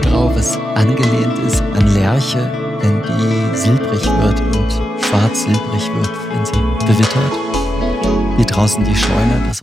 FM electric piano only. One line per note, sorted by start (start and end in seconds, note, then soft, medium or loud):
0.01 3.98 D3 medium
0.01 3.99 A3 medium
0.01 4.00 B3 medium
0.06 4.01 C#4 medium
0.06 0.12 D#4 medium
0.14 4.05 E4 medium
4.01 7.98 E3 medium
4.01 7.99 A3 medium
4.01 6.50 B3 medium
4.06 6.51 C#4 medium
4.06 6.51 G#4 medium
7.05 7.30 G#4 medium
7.05 7.30 C#5 medium
7.31 7.53 E4 medium
7.31 7.53 A4 medium
7.55 7.80 C#4 medium
7.55 7.80 G#4 medium
7.82 8.29 B3 medium
7.82 8.04 E4 medium
8.01 9.54 F#3 medium
8.01 9.54 A3 medium
8.01 9.54 C#4 medium
8.06 9.54 E4 medium
8.06 9.54 G#4 medium